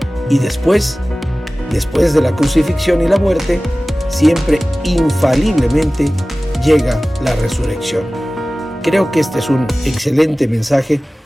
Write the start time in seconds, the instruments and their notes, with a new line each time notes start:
Already playing: supersaw synth F#3 B3 D#4
0.01 sub bass B1, grand piano F#3 B3 D#4 B4, soft synth lead B4, kick
0.26 sub bass B2
0.38 grand piano F#3 B3 D#4 B4
0.50 sub bass B1, finger snap
0.62 grand piano F#3 B3 D#4 B4
0.74 sub bass B2, kick
0.98 sub bass B1
1.10 grand piano F#3 B3 D#4 B4
1.22 sub bass B2, kick
1.47 sub bass E1, finger snap
1.59 grand piano F#3 B3 D#4 B4
1.71 sub bass F1, kick
1.95 sub bass F#1, supersaw synth A#2 C#4, grand piano F#3 A#3 C#4 A#4, kick
2.19 sub bass F#2
2.31 grand piano F#3 A#3 C#4 A#4
2.43 sub bass F#1, soft synth lead C#5, snare, clap
2.55 grand piano F#3 A#3 C#4 A#4
2.68 sub bass F#2, soft synth lead D#5, kick
2.92 sub bass F#1, soft synth lead D#5
3.04 grand piano F#3 A#3 C#4 A#4
3.16 sub bass F#2, soft synth lead C#5, kick
3.40 sub bass E1, soft synth lead A#4, snare, clap
3.53 grand piano F#3 A#3 C#4 A#4
3.65 sub bass F1, soft synth lead B4, kick
3.88 sub bass F#1, grand piano F#3 A#3 C#4 A#4, soft synth lead C#5, kick, closed hi-hat
4.01 closed hi-hat
4.13 sub bass F#2, soft synth lead C#5, closed hi-hat
4.25 grand piano F#3 A#3 C#4 A#4, closed hi-hat
4.37 sub bass F#1, snare, clap, closed hi-hat
4.49 grand piano F#3 A#3 C#4 A#4, closed hi-hat
4.61 sub bass F#2, kick, closed hi-hat
4.73 closed hi-hat
4.85 sub bass F#1, closed hi-hat
4.98 grand piano F#3 A#3 C#4 A#4, closed hi-hat
5.10 sub bass F#2, closed hi-hat
5.22 closed hi-hat
5.34 sub bass F1, snare, clap, closed hi-hat
5.46 grand piano F#3 A#3 C#4 F#4, closed hi-hat
5.58 sub bass F#1, grand piano F#3 A#3 D#4 A#4, supersaw synth D#4, kick, closed hi-hat
5.70 closed hi-hat
5.82 kick, closed hi-hat
5.94 closed hi-hat
6.06 sub bass F#2, closed hi-hat
6.18 grand piano F#3 A#3 D#4 A#4, closed hi-hat
6.31 sub bass F#1, soft synth lead A#4, snare, clap, closed hi-hat
6.42 grand piano F#3 A#3 D#4 A#4, closed hi-hat
6.55 sub bass F#2, soft synth lead F5, kick, closed hi-hat
6.67 closed hi-hat
6.79 sub bass F#1, soft synth lead D#5, closed hi-hat
6.91 grand piano F#3 A#3 D#4 F4, closed hi-hat
7.03 sub bass F#2, soft synth lead C#5, kick, closed hi-hat
7.15 closed hi-hat
7.27 sub bass E1, soft synth lead B4, snare, clap, closed hi-hat
7.39 grand piano F#3 A#3 D#4 A#4, closed hi-hat
7.52 sub bass F1, kick, closed hi-hat
7.64 closed hi-hat
7.76 grand piano F#3 A#3 D#4 A#4, soft synth lead A#4
8.12 grand piano F#3 A#3 D#4 A#4
8.36 grand piano F#3 A#3 D#4 A#4
8.85 grand piano F#3 A#3 D#4 A#4
8.97 grand piano A#5
9.21 grand piano F#5
9.33 grand piano F#3 A#3 D#4 A#4
9.69 sub bass G#1, supersaw synth G#3 B3 D#4, synth pluck B3 B4, grand piano G#4, kick, closed hi-hat, crash, shaker
9.82 shaker
9.94 sub bass G#2, closed hi-hat, shaker